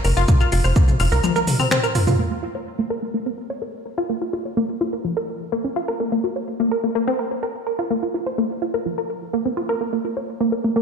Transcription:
0.05 analog synth bass F#1, synth arpeggio sound A#4, open hi-hat, claves, shaker
0.17 analog synth bass F#1, synth arpeggio sound F4, shaker
0.28 synth arpeggio sound A#3, kick, mid tom, shaker
0.40 synth arpeggio sound F4, claves, shaker
0.52 analog synth bass F1, synth arpeggio sound F4, open hi-hat, shaker
0.64 analog synth bass F1, synth arpeggio sound C5, claves, shaker
0.76 synth arpeggio sound A#3, kick, shaker
0.88 mid tom, shaker
1.00 analog synth bass F1, synth arpeggio sound F4, open hi-hat, claves, shaker
1.12 analog synth bass C2, synth arpeggio sound A#4, shaker
1.24 synth arpeggio sound F3, high tom, claves, shaker
1.36 synth arpeggio sound A#4, high tom, shaker
1.47 open hi-hat, mid tom, shaker
1.60 synth arpeggio sound C4, mid tom, claves, shaker
1.71 synth arpeggio sound C4, finger snap, mid tom, shaker
1.83 synth arpeggio sound A#4, claves, shaker
1.95 synth arpeggio sound F4, mid tom, open hi-hat, shaker
2.07 synth arpeggio sound F4, mid tom, shaker
2.19 synth arpeggio sound A#3
2.31 synth arpeggio sound A#3
2.43 synth arpeggio sound F4
2.55 synth arpeggio sound C#5
2.79 synth arpeggio sound A#3
2.90 synth arpeggio sound A#4
3.02 synth arpeggio sound A#3
3.14 synth arpeggio sound A#3
3.26 synth arpeggio sound C4
3.38 synth arpeggio sound A#4
3.50 synth arpeggio sound C#5
3.62 synth arpeggio sound A#4
3.86 synth arpeggio sound A#4
3.98 synth arpeggio sound F4
4.09 synth arpeggio sound A#3
4.22 synth arpeggio sound F4
4.33 synth arpeggio sound F4
4.45 synth arpeggio sound C#5
4.57 synth arpeggio sound A#3
4.81 synth arpeggio sound F4
4.93 synth arpeggio sound A#4
5.05 synth arpeggio sound F3
5.17 synth arpeggio sound A#4
5.52 synth arpeggio sound A#3
5.64 synth arpeggio sound C#4
5.76 synth arpeggio sound F4
5.88 synth arpeggio sound A#4
6.00 synth arpeggio sound A#3
6.12 synth arpeggio sound A#3
6.24 synth arpeggio sound F#4
6.36 synth arpeggio sound C#5
6.60 synth arpeggio sound A#3
6.71 synth arpeggio sound A#4
6.84 synth arpeggio sound A#3
6.95 synth arpeggio sound A#3
7.07 synth arpeggio sound C4
7.19 synth arpeggio sound A#4
7.31 synth arpeggio sound C#5
7.43 synth arpeggio sound A#4
7.67 synth arpeggio sound A#4
7.79 synth arpeggio sound F4
7.91 synth arpeggio sound A#3
8.03 synth arpeggio sound F4
8.14 synth arpeggio sound F4
8.26 synth arpeggio sound C5
8.38 synth arpeggio sound A#3
8.62 synth arpeggio sound F4
8.74 synth arpeggio sound A#4
8.86 synth arpeggio sound F3
8.98 synth arpeggio sound A#4
9.33 synth arpeggio sound A#3
9.45 synth arpeggio sound C4
9.57 synth arpeggio sound F4
9.69 synth arpeggio sound A#4
9.81 synth arpeggio sound A#3
9.93 synth arpeggio sound A#3
10.05 synth arpeggio sound F4
10.17 synth arpeggio sound C#5
10.41 synth arpeggio sound A#3
10.52 synth arpeggio sound A#4
10.64 synth arpeggio sound A#3
10.76 synth arpeggio sound A#3

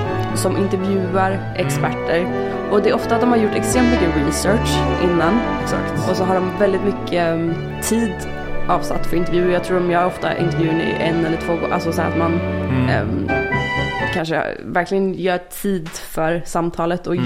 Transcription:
0.03 double bass section A1, cello section A2, timpani A2, viola section F#3, bassoon F#3, clarinet A3, violin section D4 A5, trumpet F#4, french horn section F#4, oboe D5, flute A5
0.16 viola section A3, violin section F#4 F#5
0.28 viola section F#3, bassoon F#3, clarinet A3, violin section D4 A5, oboe D5, flute A5
0.40 viola section A3, violin section F#4 F#5
0.53 viola section F#3, bassoon F#3, clarinet A3, violin section D4 A5, oboe D5, flute A5
0.65 viola section A3, violin section F#4 F#5
0.78 double bass section A1, cello section A2, viola section E3, bassoon E3, clarinet A3, violin section C#4 C#5, oboe E5, flute A5
0.91 viola section A3, violin section E4 E5
1.02 viola section E3, bassoon E3, clarinet A3, violin section C#4 C#5, oboe F#5, flute A5
1.15 viola section A3, violin section E4 E5
1.29 viola section E3, bassoon E3, clarinet A3, violin section C#4 C#5, oboe G5, flute A5
1.40 viola section A3, violin section E4 E5
1.53 double bass section B1, cello section B2, viola section F#3, bassoon F#3, clarinet B3, violin section B3 D5, oboe D5, flute F#5
1.79 trumpet B4, french horn section B4
2.27 double bass section E1, cello section E2, viola section E3, bassoon G3, french horn section G4, trumpet G4, flute E5
2.52 trumpet F#4, french horn section F#4
2.77 trumpet G4, french horn section G4
3.00 double bass section A1, cello section A2, bassoon A3, trumpet A4, french horn section A4, violin section C#5, oboe C#5
3.25 trumpet G4, french horn section G4
3.72 cello section D2, double bass section D2, viola section F#3, violin section A3 D5, clarinet D4, trumpet E4, french horn section E4, oboe D5, flute F#5
3.97 trumpet D4, french horn section D4
4.45 cello section D2, double bass section D2, viola section D3, timpani D3, bassoon C4, violin section C4 D5, flute A5
4.70 trumpet F#4, french horn section F#4
4.94 trumpet D4, french horn section D4
5.18 double bass section G1, cello section G2, viola section D3, bassoon B3, violin section B3 D5, french horn section E4, trumpet E4, flute G5
5.44 french horn section D4, trumpet D4
5.70 trumpet E4, french horn section E4
5.95 double bass section A1, timpani A2, cello section A2, viola section D3, violin section A3 D5, bassoon A3, trumpet F#4, french horn section F#4, flute A5
6.72 violin section A3 C#5, viola section B3, clarinet C#4, oboe E5
6.99 viola section A3
7.22 viola section G3, trumpet E4, french horn section E4, violin section C#5, flute E5, clarinet E5, oboe E5
7.47 double bass section D2, cello section D2, timpani D3, viola section F#3, violin section A3 D4 D5, trumpet F#4, french horn section F#4, clarinet F#5, flute F#5, oboe F#5
7.71 trumpet A4, violin section F#5, clarinet A5, flute A5, oboe A5
7.75 french horn section A4
8.20 viola section F#3, violin section A3 D4 D5, trumpet F#4, french horn section F#4, clarinet F#5, flute F#5, oboe F#5
8.44 trumpet D4, french horn section D4, violin section B4, clarinet D5, flute D5, oboe D5
8.93 cello section C#2, double bass section C#2, viola section E3 A3, violin section A3 E4 C#5, trumpet E4, french horn section E4, clarinet E5, flute E5, oboe E5
9.42 trumpet D4, french horn section D4, violin section B4, clarinet D5, flute D5, oboe D5
9.65 french horn section C#4, trumpet C#4, violin section A4, clarinet C#5, flute C#5, oboe C#5
9.90 french horn section D4, trumpet D4, violin section B4, flute D5, clarinet D5, oboe D5
10.14 trumpet E4, french horn section E4, violin section C#5, flute E5, clarinet E5, oboe E5
10.38 cello section D2, double bass section D2, timpani D3, viola section F#3 A3, violin section A3 D4 D5, trumpet F#4, french horn section F#4, clarinet F#5, flute F#5, oboe F#5
10.63 trumpet A4, french horn section A4, violin section F#5, clarinet A5, flute A5, oboe A5
11.10 violin section A3 D4 D5, french horn section F#4, trumpet F#4, clarinet F#5, oboe F#5, flute F#5
11.14 viola section F#3 A3
11.35 french horn section D4, trumpet D4, violin section B4, clarinet D5, flute D5, oboe D5
11.84 double bass section F#1, cello section F#2, viola section F#3 A3, violin section A3 D4 A4, trumpet D4, french horn section D4, clarinet D5, flute D5, oboe D5
13.28 double bass section C#2, cello section C#3, viola section E3 G3, violin section C#4 E5, trumpet G4, french horn section G4, flute G5, oboe G5, clarinet G5
13.51 double bass section C#2, cello section C#3, viola section E3 G3, violin section C#4 G5, trumpet B4, french horn section B4, flute B5, clarinet B5, oboe B5
13.76 double bass section C#2, cello section C#3, viola section E3 G3, violin section C#4
13.99 double bass section A1, cello section A2, viola section F#3 A3, violin section C#4 F#5, trumpet A4, french horn section A4, clarinet A5, flute A5, oboe A5

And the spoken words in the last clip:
som intervjuar experter. Och det är ofta att de har gjort extremt mycket research innan Exakt. och så har de väldigt mycket um, tid avsatt för intervjuer. Jag tror de gör ofta intervjun i en eller två gånger. Alltså så att man Mm. ehm, kanske verkligen gör tid för samtalet och Mm.